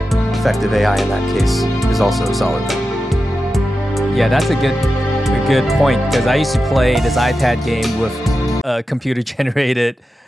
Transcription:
Already playing: A3 E4 C5 D5 E5 F5 G5
0.11 A1 C3 G3 A3 F4, kick, closed hi-hat
0.31 F4, snare
0.54 G4, closed hi-hat
0.75 G1 A4
0.97 G4, snare, closed hi-hat
1.19 A4
1.40 A1 G4, kick, closed hi-hat
1.62 F4
1.82 A1 A3, kick, closed hi-hat
2.04 F4
2.25 G4, closed hi-hat
2.46 A4
2.69 G4, snare, closed hi-hat
2.90 A4
3.11 F1 G4, kick, closed hi-hat
3.32 F4
3.55 G1 D3 G3 C4 G4, kick, closed hi-hat
3.77 D4
3.97 G4, closed hi-hat
4.18 A1 C5
4.40 G4, snare, closed hi-hat
4.63 C5
4.83 G1 G4, kick, closed hi-hat
5.05 D4
5.26 G3, kick, closed hi-hat
5.48 D4
5.67 G1 E4 G4 E5, closed hi-hat
5.91 C5
6.12 G4 D5, snare, closed hi-hat
6.33 C5
6.54 G1 G4 E5, kick, closed hi-hat
6.75 D4, kick
6.95 D2 D3 F3 A3 F4 F5, kick, closed hi-hat, crash
7.19 tambourine
7.39 closed hi-hat, tambourine
7.61 tambourine
7.82 snare, closed hi-hat, tambourine
8.26 B1 D3 F3 A3, kick, closed hi-hat, tambourine
8.48 tambourine

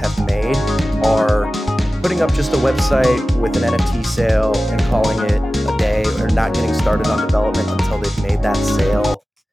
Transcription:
0.04 G#1 D#3, open hi-hat
0.17 G#1, closed hi-hat, high conga, low conga
0.28 G#1 G#3 C#4 D#4 F#4 C#5, kick, closed hi-hat
0.42 closed hi-hat
0.54 G#1, open hi-hat
0.67 G#3, open hi-hat
0.78 G#3 C#4 D#4 F#4 D#5, kick, snare, closed hi-hat, low conga
0.92 closed hi-hat, high conga
1.04 G#1 G#4, open hi-hat, low conga
1.17 F#3, closed hi-hat
1.29 kick, closed hi-hat
1.43 D#4
1.54 G#3 C#4 D#4 F#4 D#5, snare, open hi-hat, high conga
1.67 G#2 G#4, closed hi-hat
1.79 D#4, kick, snare, closed hi-hat
1.93 C#4, closed hi-hat
2.04 D#2 D#3 G#3 C#4 D#4 F#4 C#5, open hi-hat
2.18 closed hi-hat, high conga
2.29 C#2 G#3 C#4 D#4 F4 C5, kick, closed hi-hat, crash
2.43 closed hi-hat
2.54 C#2, open hi-hat
2.67 C#4, closed hi-hat
2.78 G#3 C#4 D#4 F4 G#4 C5, kick, snare, closed hi-hat, low conga
2.93 high conga
3.04 C#2 C#5, open hi-hat, low conga
3.17 C4, closed hi-hat
3.29 G#3 C#4 D#4 F4 C5, kick, closed hi-hat
3.42 G#3 C#4 D#4 F4 G#4 A#4
3.54 F2 C#4, open hi-hat, high conga
3.68 C#5, closed hi-hat
3.79 G#4, kick, snare, closed hi-hat
3.93 C#2 F4, closed hi-hat
4.04 A#1 F3, open hi-hat
4.18 A#1, closed hi-hat, high conga, low conga
4.29 A#1 A#3 C#4 F4 G#4 C5, kick, closed hi-hat
4.43 closed hi-hat
4.54 A#1, open hi-hat
4.68 A#3, closed hi-hat
4.78 A#3 C#4 F4 G#4 C#5, kick, snare, closed hi-hat, low conga
4.92 high conga
5.04 A#1 A#4, open hi-hat, low conga
5.18 G#3, closed hi-hat
5.29 kick, closed hi-hat
5.43 F4
5.54 C#2 A#3 C#4 F4 G#4 C#5, open hi-hat, high conga
5.68 A#4, closed hi-hat
5.79 F4, kick, snare, closed hi-hat
5.93 A#1 D#4, closed hi-hat
6.04 C#2 F3 A#3 C#4 F4 G#4 C5, open hi-hat
6.17 A#1, closed hi-hat, high conga
6.29 D#2 A#3 C#4 D#4 F#4 C#5, kick, closed hi-hat
6.43 closed hi-hat
6.54 D#2, open hi-hat
6.68 D#4, closed hi-hat
6.79 A#3 C#4 D#4 F#4 A#4 C#5, kick, snare, closed hi-hat, low conga
6.93 high conga
7.04 D#2 D#5, open hi-hat, low conga
7.18 C#4, closed hi-hat
7.29 A#3 C#4 D#4 F#4 C#5, kick, closed hi-hat
7.42 A#3 C#4 D#4 F#4 A#4 C5
7.54 F#2 D#4, open hi-hat, high conga
7.68 D#5, closed hi-hat
7.79 A#4, kick, snare, closed hi-hat
7.93 D#2 G#4, closed hi-hat
8.04 G#1 D#3, open hi-hat
8.18 G#1, closed hi-hat, high conga, low conga
8.29 G#1 G#3 C#4 D#4 F#4 C#5, kick, closed hi-hat
8.43 closed hi-hat
8.54 G#1, open hi-hat
8.68 G#3, open hi-hat
8.78 G#3 C#4 D#4 F#4 D#5, kick, snare, closed hi-hat, low conga
8.93 high conga
9.04 G#1 G#4, open hi-hat, low conga

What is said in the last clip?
have made are putting up just a website with an NFT sale and calling it a day or not mm-hmm. getting started on development until they've made that sale.